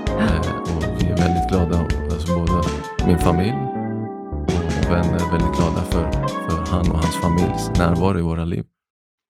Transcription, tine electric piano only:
0.00 0.06 G#3 loud
0.00 0.07 A#3 medium
0.00 0.08 C#4 medium
0.00 0.09 D#4 medium
0.00 0.17 F#4 loud
0.00 1.92 G#4 medium
0.06 1.24 G#3 medium
0.06 1.25 A#3 medium
0.06 1.25 C#4 medium
0.06 1.26 D#4 medium
0.11 0.16 F4 medium
0.17 1.30 F#4 medium
2.98 4.17 G3 medium
2.98 4.18 A3 medium
2.98 4.18 C4 medium
2.98 4.19 D4 medium
3.03 4.19 E4 medium
4.82 5.27 F#3 loud
4.82 5.27 G#3 medium
4.82 5.28 B3 medium
4.82 5.29 C#4 medium
4.86 5.29 D#4 loud
5.38 5.82 F#3 medium
5.38 5.83 G#3 medium
5.38 5.83 B3 medium
5.38 5.84 C#4 medium
5.43 5.85 F#4 medium
5.91 7.10 F#3 medium
5.91 7.10 G#3 medium
5.91 7.11 B3 medium
5.91 7.11 C#4 medium
5.96 7.12 D#4 medium
7.37 8.09 G3 medium
7.37 8.09 A3 medium
7.37 8.09 B3 medium
7.37 8.09 D4 medium
7.42 8.09 E4 medium

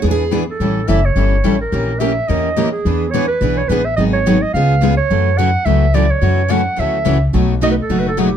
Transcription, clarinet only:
0.00 0.20 C#5 medium
0.50 0.90 A4 medium
0.88 1.07 E5 medium
1.05 1.60 C#5 medium
1.61 2.01 A#4 medium
1.99 2.30 E5 loud
2.28 2.71 D#5 medium
2.72 3.12 G#4 medium
3.11 3.27 C#5 medium
3.27 3.59 B4 medium
3.57 3.70 C#5 medium
3.68 3.87 B4 medium
3.85 3.96 E5 medium
3.96 4.04 D#5 medium
4.13 4.44 C#5 medium
4.42 4.53 D#5 medium
4.53 4.95 F5 medium
4.97 5.39 C#5 medium
5.38 5.67 F#5 loud
5.65 5.96 E5 medium
5.94 6.12 D5 medium
6.11 6.52 C#5 medium
6.51 6.81 F#5 loud
6.80 7.23 E5 medium
7.63 7.67 D#5 loud
7.72 7.76 B4 medium
7.82 8.01 A4 medium
8.00 8.08 B4 medium
8.08 8.17 A4 medium
8.20 8.30 G#4 medium
8.29 8.36 G4 medium

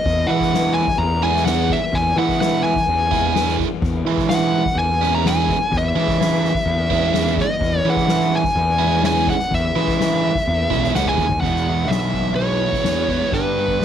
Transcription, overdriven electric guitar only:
0.30 0.52 E3 medium
0.30 0.53 G#3 medium
0.30 0.53 B3 medium
0.30 0.53 E4 loud
0.53 0.83 E3 medium
0.53 0.84 G#3 medium
0.53 0.84 B3 medium
0.53 0.84 E4 medium
1.22 1.46 E3 medium
1.22 1.46 G#3 medium
1.22 1.46 B3 medium
1.22 1.46 E4 loud
1.47 1.78 E3 medium
1.47 1.78 G#3 medium
1.47 1.78 B3 medium
1.47 1.78 E4 medium
2.19 2.40 E3 medium
2.19 2.41 G#3 medium
2.19 2.41 B3 medium
2.19 2.41 E4 loud
2.41 2.72 E3 medium
2.41 2.72 G#3 medium
2.41 2.73 B3 medium
2.41 2.73 E4 medium
3.11 3.33 E3 medium
3.11 3.34 G#3 medium
3.11 3.35 B3 medium
3.11 3.34 E4 loud
3.34 3.66 E3 medium
3.34 3.66 G#3 medium
3.34 3.67 B3 medium
3.34 3.66 E4 medium
4.07 4.29 E3 medium
4.07 4.30 G#3 medium
4.07 4.30 C#4 medium
4.07 4.30 E4 loud
4.30 4.61 E3 medium
4.30 4.62 G#3 medium
4.30 4.61 C#4 medium
4.30 4.61 E4 medium
5.01 5.23 E3 medium
5.01 5.24 G#3 medium
5.01 5.25 C#4 medium
5.01 5.25 E4 medium
5.24 5.55 E3 medium
5.24 5.56 G#3 medium
5.24 5.56 C#4 medium
5.24 5.56 E4 medium
5.96 6.18 E3 medium
5.96 6.18 G#3 medium
5.96 6.19 C#4 loud
5.96 6.19 E4 medium
6.19 6.50 E3 medium
6.19 6.50 G#3 medium
6.19 6.50 C#4 medium
6.19 6.51 E4 medium
6.90 7.12 E3 medium
6.90 7.13 G#3 medium
6.90 7.13 C#4 medium
6.90 7.13 E4 loud
7.14 7.45 E3 medium
7.14 7.45 G#3 medium
7.14 7.45 C#4 medium
7.14 7.45 E4 medium
7.85 8.08 E3 medium
7.85 8.08 G#3 medium
7.85 8.08 C#4 medium
7.85 8.08 E4 loud
8.09 8.40 E3 medium
8.09 8.40 G#3 medium
8.09 8.40 C#4 medium
8.09 8.40 E4 medium
8.79 9.01 E3 medium
8.79 9.02 G#3 medium
8.79 9.02 C#4 medium
8.79 9.02 E4 loud
9.03 9.34 E3 medium
9.03 9.34 G#3 medium
9.03 9.34 C#4 medium
9.03 9.34 E4 medium
9.76 9.98 E3 medium
9.76 9.98 G#3 medium
9.76 9.98 C#4 loud
9.76 9.99 E4 loud
9.99 10.30 E3 medium
9.99 10.30 G#3 medium
9.99 10.30 C#4 medium
9.99 10.30 E4 medium
10.70 10.94 E3 medium
10.70 10.94 G#3 medium
10.70 10.94 C#4 medium
10.70 10.94 E4 loud
10.95 11.25 E3 medium
10.95 11.25 G#3 medium
10.95 11.25 C#4 medium
10.95 11.26 E4 medium
11.43 11.89 E2 medium
11.43 11.90 B2 medium
11.43 11.69 E3 medium
11.43 11.69 G#3 medium
11.43 11.69 B3 medium
11.43 11.68 E4 medium
11.69 11.90 E3 medium
11.69 11.90 G#3 medium
11.69 11.92 B3 medium
11.69 11.92 E4 medium
11.91 12.39 E3 medium
11.91 12.39 G#3 medium
11.91 12.40 B3 medium
11.91 12.40 E4 medium
12.39 12.85 E2 medium
12.39 12.86 B2 medium
12.39 12.64 E3 medium
12.39 12.64 G#3 medium
12.39 12.62 B3 medium
12.39 12.62 E4 medium
12.63 12.84 E3 medium
12.63 12.86 G#3 medium
12.63 12.86 B3 medium
12.63 12.87 E4 medium
12.85 13.11 E3 medium
12.85 13.10 G#3 medium
12.85 13.09 B3 medium
12.85 13.08 E4 medium
13.09 13.32 E3 medium
13.09 13.32 G#3 medium
13.09 13.31 B3 medium
13.09 13.31 E4 medium
13.31 13.79 G2 medium
13.31 13.80 D3 medium
13.31 13.59 G3 medium
13.31 13.57 B3 medium
13.31 13.58 D4 medium
13.31 13.56 G4 medium
13.57 13.78 G3 medium
13.57 13.80 B3 medium
13.57 13.81 D4 medium
13.57 13.81 G4 medium
13.80 13.84 G3 medium
13.80 13.84 B3 medium

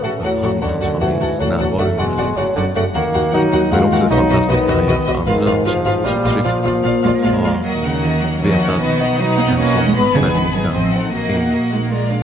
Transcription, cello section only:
0.03 0.11 A2 medium
0.23 0.31 A2 medium
0.42 0.50 A2 soft
0.62 0.70 D2 medium
0.82 0.90 D2 soft
1.01 1.09 D2 medium
1.21 1.29 D2 soft
1.40 1.48 D2 medium
1.60 1.67 D2 medium
1.79 1.87 F#2 medium
1.98 2.06 F#2 medium
2.17 2.25 F#2 medium
2.37 2.44 F#2 medium
2.57 2.64 F#2 medium
2.75 2.83 F#2 medium
2.95 3.02 D#2 medium
3.14 3.22 D#2 medium
3.33 3.41 D#2 medium
3.52 3.60 D#2 medium
3.72 3.79 D#2 medium
3.91 3.99 D#2 medium
4.10 4.18 B2 medium
4.29 4.37 B2 medium
4.49 4.57 B2 medium
4.68 4.76 B2 medium
4.87 4.95 B2 medium
5.07 5.15 B2 medium
5.26 5.34 G#2 medium
5.45 5.53 G#2 medium
5.65 5.73 G#2 medium
5.84 5.92 G#2 medium
6.04 6.12 A2 medium
6.25 6.32 A2 medium
6.45 6.53 A#2 medium
6.64 6.72 A#2 medium
6.84 6.92 A#2 medium
7.03 7.11 A#2 medium
7.03 7.08 G#3 medium
7.15 7.24 A#3 medium
7.24 7.32 A#2 medium
7.24 7.54 G#3 medium
7.44 7.52 A#2 soft
7.55 7.62 F#3 medium
7.63 7.71 F#3 medium
7.83 8.02 C#3 medium
8.02 8.22 D#3 medium
8.21 8.41 F#3 medium
8.41 8.79 F3 medium
8.80 9.18 D#3 medium
9.18 9.38 F#3 medium
9.37 9.41 A#3 medium
9.48 9.52 B3 medium
9.57 9.85 A#3 medium
9.86 9.90 G#3 medium
9.95 10.03 G#3 loud
10.14 10.22 C#3 medium
10.34 10.42 D#3 medium
10.53 10.61 F#3 medium
10.73 11.02 F3 medium
11.04 11.13 D#3 medium
11.12 11.70 A#3 medium
11.71 11.75 G#3 medium
11.82 11.91 A#3 medium
11.91 12.20 G#3 medium

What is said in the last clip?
för han och hans familjs närvaro i våra liv. Men också det fantastiska han gör för andra. Det känns Mm. så tryggt att, att ha veta att en sån människa finns